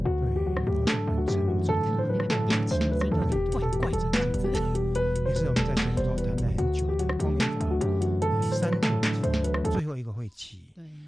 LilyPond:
<<
  \new Staff \with { instrumentName = "Grand piano" } { \time 4/4 \key d \mixolydian \tempo 4 = 147 fis'8. g'16 fis'8 g'8 a'8. fis'16 g'8 fis'8 | a'8. c''16 b'8 a'4 c''8 b'8 a'8 | g'8. a'16 g'8 a'8 b'8. g'16 a'8 g'8 | b'8. c''16 b'8 a'4 c''8 b'8 r8 |
fis'8. g'16 fis'8 g'8 a'8. fis'16 g'8 fis'8 | a'8. c''16 b'8 a'4 c''8 b'8 a'8 | }
  \new Staff \with { instrumentName = "Tine electric piano" } { \clef bass \time 4/4 \key d \mixolydian d8 e8 fis8 a8 d'8 a8 fis8 e8 | d8 e8 fis8 a8 d'8 a8 fis8 e8 | e,8 b,8 e8 g8 b8 g8 e8 b,8 | e,8 b,8 e8 g8 b8 g8 e8 b,8 |
d8 e8 fis8 a8 d'8 a8 fis8 e8 | d8 e8 fis8 a8 d'8 a8 fis8 e8 | }
  \new Staff \with { instrumentName = "808-style bass" } { \clef bass \time 4/4 \key d \mixolydian d,4. d,8 r8 d,8 fis,4~ | fis,16 a,4~ a,16 a,4 d,4 d,16 d,16 | e,,4. d,,4 e,,8 e,,4~ | e,,4. e,,4 e,,4 e,,16 e,,16 |
d,4. d,8 r8 d,8 fis,4~ | fis,16 a,4~ a,16 a,4 d,4 d,16 d,16 | }
  \new DrumStaff \with { instrumentName = "Drums" } \drummode { \time 4/4 r4 r16 ss8. <hc sn>4 r4 | r4 r16 ss16 <hc sn>8 <hc sn>8. sn16 r16 ss8. | hh8 hh8 hh16 ss16 hh8 <hc hh sn>8 hh8 hh8 hh8 | hh8 hh8 hh8 <hc hh sn>8 <hc hh sn>8 hh8 hh8 hh8 |
hh8 hh8 hh16 ss16 hh8 <hc hh sn>8 hh8 hh8 hh8 | hh8 hho8 hh16 ss16 <hc hh sn>8 <hc hh sn>8 hh16 sn16 hh16 ss16 hh8 | }
>>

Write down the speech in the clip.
对，那个活动蛮沉重。你看我那个表情已经有点怪怪的这样子。也是我们在节目中谈了很久的矿业法。哎，三读是最后一个会期，对，